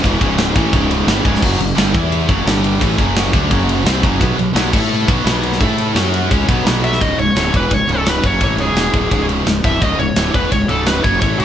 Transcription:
Already playing: E4
0.03 E1 E2 B2 C#3 E3 G#3 D#4, kick, ride
0.21 C#1 C#2 G#2 C#3, kick, ride
0.38 snare, ride
0.56 A1 A2 E3 A3, kick, ride
0.73 C#1 C#2 G#2 C#3, kick, ride
0.91 ride
1.07 G1 G2 D3 G3, snare, ride
1.24 C#1 C#2 G#2 C#3, kick, ride
1.35 snare
1.42 F#1 F#2 C#3 F#3 C#4 G#4 F#5, kick, crash
1.59 F#1 F#2 C#3, ride
1.76 G1 G2 D3 G3, snare, ride
1.93 E2 E3 B3 E4 F#4 E5, kick, ride
2.12 ride
2.28 F#1 F#2 C#3 F#3 C#4 G#4 F#5, kick, ride
2.44 G1 G2 D3 G3 D4 A4 G5, snare, ride
2.64 ride
2.79 A1 A2 E3 F#3 A3 C#4 G#4 F#5, kick, ride
2.97 F#1 F#2 C#3 F#3, kick, ride
3.16 snare, ride
3.32 D2 D3 A3 D4, kick, ride
3.49 F#1 F#2 C#3 F#3, kick, ride
3.69 ride
3.84 C2 C3 G3 C4, snare, ride
4.02 F#1 F#2 C#3 F#3, kick, ride
4.18 B1 B2 F#3 B3 F#4 C#5 B5, kick, ride
4.37 B1 B2 F#3, ride
4.54 B1 B2 F#3 B3, snare, ride
4.70 A2 A3 E4 A4 B4 A5, kick, crash
5.06 B1 B2 F#3 B3 F#4 C#5 B5, kick, ride
5.24 B1 B2 F#3 B3, snare, ride
5.43 ride
5.53 snare
5.58 A2 A3 E4 A4 B4 A5, kick, ride
5.78 ride
5.94 F#2 F#3 C#4 F#4 G#4 F#5, snare, ride
6.14 ride
6.30 C#2 C#3 G#3 B3 C#4 F#4 C#5 B5, kick, ride
6.48 B1 B2 F#3 B3, kick, ride
6.65 B1 B2 F#3 B3, snare, ride
6.84 E5, ride
6.93 snare
7.01 C#1 C#2 G#2 C#3 D#5, kick, ride
7.18 C#1 C#2 G#2 C#5, ride
7.35 D1 D2 A2 D3, snare, ride
7.54 E1 E2 B2 E3 B4, kick, ride
7.71 C#1 C#2 G#2 C#5, kick, ride
7.88 C#1 C#2 G#2, ride
7.92 C#3 A4
8.06 B4, snare, ride
8.24 F#1 F#2 C#3 F#3 C#5, kick, ride
8.41 A1 A2 E3 A3 C#5, kick, ride
8.58 C#1 C#2 G#2 C#3 G#4, ride
8.74 E1 E2 B2 E3, snare, ride
8.93 D1 D2 A2 D3, kick, ride
9.11 C#1 C#2 G#2 C#3, kick, ride
9.29 ride
9.46 C#1 C#2 G#2, snare, ride
9.64 D1 D2 A2 D3 E5, kick, ride
9.82 C#1 C#2 G#2 C#3 D#5, kick, ride
9.99 C#1 C#2 G#2 C#5, ride
10.15 D1 D2 A2 D3, snare, ride
10.34 E1 E2 B2 E3 B4, kick, ride
10.52 C#1 C#2 G#2 C#5, kick, ride
10.68 C#1 C#2 G#2 C#3 A4, ride
10.86 B4, snare, ride
11.03 F#1 F#2 C#3 F#3 C#5, kick, ride
11.20 A1 A2 E3 A3 C#5, kick, ride
11.38 C#1 C#2 G#2 C#3 G#4, ride

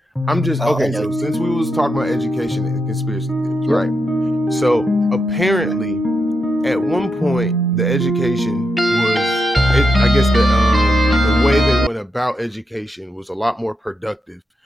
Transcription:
0.15 C3
0.94 D#4
1.34 A#3
1.73 D#4
2.12 G4
2.51 C3
3.29 D#4
3.69 A#3
4.08 D#4
4.47 G4
4.87 G#3
5.65 D#4
6.05 A#3
6.43 D#4
6.83 G#4
7.21 F3
8.00 F4
8.39 A#3
8.78 F4 F5
9.17 A#4 G5
9.56 C2 C3 C4 D#4 G4 A#4 F5
9.95 G3 D#5
10.34 A#3 D5
10.74 D#4 C5
11.12 A#3 F5
11.52 D#4 D#5

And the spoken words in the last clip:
I'm just Oh, okay. So since we was talking about education and conspiracy theories, Yep. right? So apparently, at one point, the education was it. I guess the um the way they went about education was a lot more productive